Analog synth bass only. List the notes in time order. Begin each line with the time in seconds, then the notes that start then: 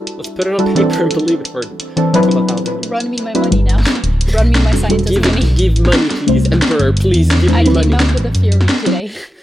3.52 G1
4.04 D1
4.38 B1
4.73 E1
5.42 B1
5.59 A1
6.28 C2
6.80 G1
7.14 E2
7.66 D2
8.17 A1
8.35 F#2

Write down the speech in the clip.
Let's put it on paper and believe it for a couple of thousand years. Run me my money now. Run me my scientist give money. give money, please, Emperor. Please give I me money. I came up with a theory today.